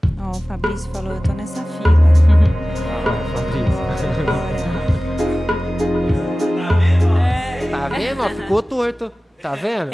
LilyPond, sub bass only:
\new Staff \with { instrumentName = "Sub bass" } { \clef bass \time 4/4 \key ees \dorian \tempo 4 = 99 ees,,2 r4 ees,4 | ees,,2 r16 ees,,4.~ ees,,16 | f,,2 r4 f,4 | f,,2 r16 f,,16 bes,,4 c,8 | }